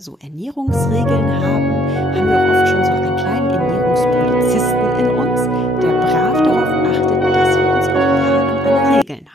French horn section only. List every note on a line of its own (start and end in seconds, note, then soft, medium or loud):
0.69 1.03 A#3 medium
1.06 1.39 C#4 medium
1.43 1.93 C#4 medium
1.98 2.06 F#4 medium
2.15 3.20 F#4 loud
3.23 3.60 C#4 medium
3.59 5.73 B3 loud
5.77 6.28 F#4 medium
6.34 6.49 D#4 medium
6.50 7.20 F#4 loud
7.22 7.89 F#4 loud
7.93 8.48 C#4 loud
8.65 9.02 C#4 loud